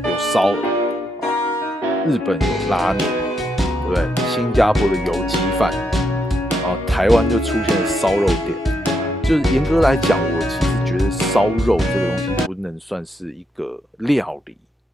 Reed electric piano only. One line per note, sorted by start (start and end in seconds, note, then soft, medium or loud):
0.05 0.45 A#3 medium
0.05 0.45 D4 medium
0.05 0.45 G#4 medium
0.63 1.03 A#3 medium
0.63 1.03 D4 medium
0.63 1.03 G4 medium
1.23 1.62 C#4 medium
1.23 1.63 D#4 medium
1.23 1.63 F#4 medium
1.82 2.22 A#3 medium
1.82 2.22 E4 medium
1.82 2.22 F#4 medium
2.41 2.81 B3 medium
2.41 2.81 F#4 medium
2.41 2.81 G#4 medium
3.00 3.40 B3 medium
3.00 3.40 F#4 medium
3.00 3.40 G#4 medium
3.59 3.98 B3 medium
3.59 3.98 F#4 medium
3.59 3.98 A#5 loud
4.17 4.56 B3 medium
4.17 4.57 F#4 medium
4.17 4.57 G#4 medium
4.75 5.15 C#4 medium
4.75 5.15 F#4 medium
4.75 5.15 A#4 loud
5.34 5.74 C#4 medium
5.34 5.74 F#4 medium
5.34 5.74 A#4 loud
5.93 6.32 C#4 medium
5.93 6.32 F#4 medium
5.93 6.33 C#5 medium
6.51 6.91 C#4 medium
6.51 6.91 F#4 medium
6.51 6.91 A#4 medium
6.51 7.06 D#5 medium
7.10 7.50 C#4 medium
7.10 7.50 E4 medium
7.10 7.50 G#4 medium
7.69 8.08 C#4 medium
7.69 8.08 E4 medium
7.69 8.08 G#4 medium
8.27 8.67 C#4 medium
8.27 8.67 E4 medium
8.27 8.67 G#4 medium
8.87 9.26 C#4 medium
8.87 9.26 E4 medium
8.87 9.26 G#4 medium
9.44 9.84 C#4 medium
9.44 9.84 F#4 medium
9.44 9.84 A#4 loud
10.03 10.43 C#4 medium
10.03 10.43 F#4 medium
10.03 10.43 C#5 loud
10.62 11.02 C#4 medium
10.62 11.02 F#4 medium
10.62 11.02 C#5 loud
11.21 11.60 C#4 medium
11.21 11.61 F#4 medium
11.21 11.61 A#4 medium
11.79 12.19 B3 medium
11.79 12.19 D#4 medium
11.79 12.19 A#4 medium
12.38 12.47 B3 medium
12.38 12.47 D#4 medium
12.38 12.47 A#4 medium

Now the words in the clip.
有烧鹅，哦，日本有拉面，对不对？新加坡的油鸡饭。哦，台湾就出现烧肉店，就是严格来讲，我其实觉得烧肉这个东西不能算是一个料理。